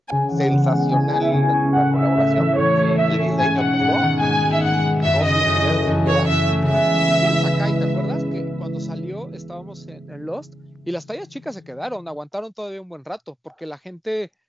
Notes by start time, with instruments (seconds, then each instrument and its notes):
0.10 analog synth pad C#3 B3 E4 G#4, harp C#3, violin section G#5
0.31 harp E3, violin section F#5
0.53 harp C#3
0.72 harp G#3
0.92 harp C#3, violin section G#5
1.14 harp B3
1.24 violin section E5
1.34 harp C#3, violin section G#5
1.54 harp C#4
1.75 harp A2, analog synth pad A3 A4, violin section F#5
1.96 harp C#3, violin section E5
2.17 harp A2
2.37 harp E3
2.57 harp A2, violin section C#5
2.78 harp A3
2.98 harp A2, violin section E5
3.19 harp C#4
3.39 harp G#2, analog synth pad B2 G#3 D#4 G#4, violin section G#5
3.60 harp B2, violin section F#5
3.80 harp G#2
4.02 harp D#3
4.21 harp G#2, violin section G#5
4.43 harp G#3
4.52 violin section E5
4.63 harp G#2, violin section F#5
4.83 harp B3
5.04 harp F#2, analog synth pad C#3 F#3 E4 A4, violin section E5
5.24 harp C#3, violin section D#5
5.45 harp F#2
5.66 harp E3
5.87 harp F#2
6.06 harp F#3, violin section C#5
6.27 harp F#2, violin section E5
6.48 harp A3
6.62 harp C#3 E3
6.68 analog synth pad C#3 G#3 E4 B4, harp G#3, violin section E5
6.74 harp B3